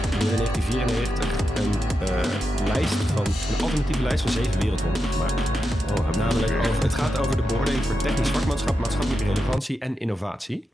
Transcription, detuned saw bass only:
Already playing: G1
0.21 G2
0.38 G1
0.55 G1
1.39 A1
2.24 G2
2.41 G1
2.75 G2
3.26 F#1
3.77 F#1
4.11 G1
4.95 F#1
5.46 A1
5.97 F#1
6.48 F#1
6.82 G1
7.66 E1
8.17 F#1
8.68 G1
9.19 G1
9.53 A1

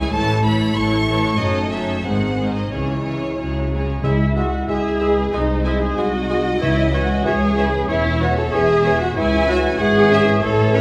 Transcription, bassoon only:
4.04 G#3
4.37 G#3
4.70 G#3
5.01 G#3
5.34 G#3
5.67 G#3
5.98 G#3
6.30 G#3
6.61 E3
6.93 E3
7.25 E3
7.57 E3
7.90 E3
8.22 E3
8.54 E3
8.86 E3
9.17 E3
9.80 E3
10.43 E3

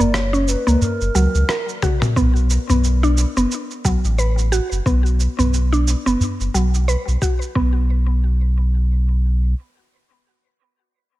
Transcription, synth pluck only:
0.00 A#3
0.33 C#4
0.67 A#3
1.15 F#3
1.49 A#4
1.82 F#4
2.16 B3
2.70 B3
3.03 D4
3.37 B3
3.85 F#3
4.18 B4
4.52 F#4
4.86 B3
5.39 B3
5.72 D4
6.06 B3
6.54 F#3
6.88 B4
7.22 F#4
7.55 B3

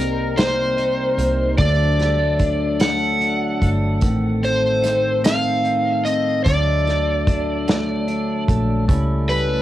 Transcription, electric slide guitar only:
Already playing: A#4
0.37 C5
1.58 D5
2.81 F#5
4.44 C5
5.25 F5
6.05 D#5
6.44 D5
9.29 B4

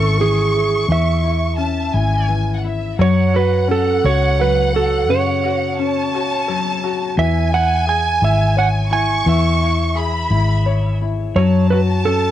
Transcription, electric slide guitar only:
Already playing: A4
0.21 G#4
0.92 E5
3.01 C#5
3.36 B4
3.71 A4
4.06 C#5
4.41 B4
4.76 A4
5.10 C#5
7.19 E5
7.54 F#5
7.89 G#5
8.24 E5
8.59 F#5
8.93 G#5
9.29 E5
11.36 C#5
11.70 B4
12.05 A4

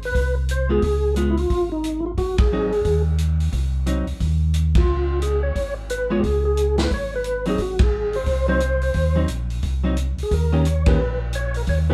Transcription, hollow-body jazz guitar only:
0.69 G#3 B3 F4
1.16 G#3 B3 F4
2.52 F#3 C4 D#4
3.86 F#3 C4 D#4
6.10 G#3 B3 F4
7.46 F#3 C4 D#4
8.48 F#3 C4 D#4
9.15 F#3 C4 D#4
9.84 F#3 C4 D#4
10.52 D#3 A#3 C#4 G4
10.87 D#3 A#3 C#4 G4
11.89 D#3 A#3 C#4 G4

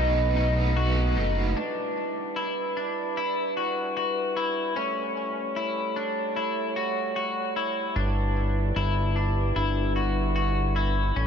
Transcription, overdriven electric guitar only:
Already playing: A3 D#4 F#4
0.00 B4
0.36 A3 D#4 F#4 B4
0.76 B2 F#3 A3 D#4 F#4 B4
1.15 A3 D#4 F#4 B4

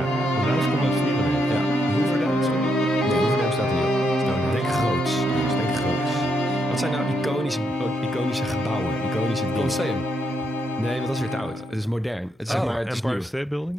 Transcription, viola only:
0.05 D3
0.24 F3
0.42 G3
0.61 B3
0.79 G3
0.98 F3
1.16 D3
1.34 F3
1.52 G3
1.70 B3
1.88 G3
2.07 F3
2.26 C3
2.46 D#3
2.65 G3
2.84 C4
3.03 G3
3.22 D#3
3.42 C3
3.62 D#3
3.82 G3
4.02 C4
4.22 G3
4.41 D#3
4.62 D3
4.84 F3
5.06 G3
5.29 B3
5.51 G3
5.74 F3
5.98 D3
6.22 F3
6.48 G3
6.74 B3
7.02 G3
7.28 F3
7.53 C4

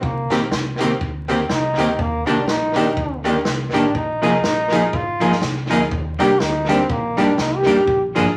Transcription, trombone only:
0.03 A#3
1.51 D#4
2.01 A#3
2.28 D4
2.49 D#4
3.75 D4
3.96 D#4
4.95 F4
6.20 G4
6.41 D#4
6.70 C4
6.90 A#3
7.23 D4
7.40 D#4
7.56 G4

